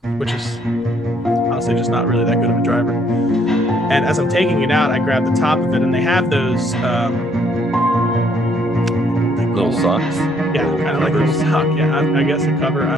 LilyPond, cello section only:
\new Staff \with { instrumentName = "Cello section" } { \clef bass \time 4/4 \key bes \minor \tempo 4 = 74 bes,16 bes,16 bes,16 bes,16 bes,16 bes,16 bes,16 bes,16 bes,16 bes,16 bes,16 bes,16 bes,16 bes,16 bes,16 bes,16 | a,16 a,16 a,16 a,16 a,16 a,16 a,16 a,16 a,16 a,16 a,16 a,16 a,16 a,16 a,16 a,16 | bes,16 bes,16 bes,16 bes,16 bes,16 bes,16 bes,16 bes,16 bes,16 bes,16 bes,16 bes,16 bes,16 bes,16 bes,16 bes,16 | ees16 ees16 ees16 ees16 ees16 ees16 ees16 ees16 ees16 ees16 ees16 ees16 ees16 ees16 ees16 ees16 | }